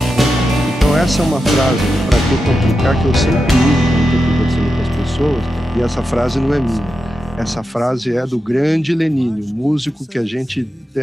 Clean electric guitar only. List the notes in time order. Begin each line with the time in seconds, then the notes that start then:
Already playing: B2 D4
0.18 F#4
0.50 D4
0.82 G2
1.14 D3
1.46 G3
1.78 B3
2.12 E2
2.45 B3
2.79 G4
3.13 B3
3.48 E2 B2 E3 G3 B3 G4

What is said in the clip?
Né? Então, essa é uma frase do para que complicar que eu sempre uso quando estou conversando com as pessoas, e essa frase não é minha. Essa frase é do grande Lenine, músico que a gente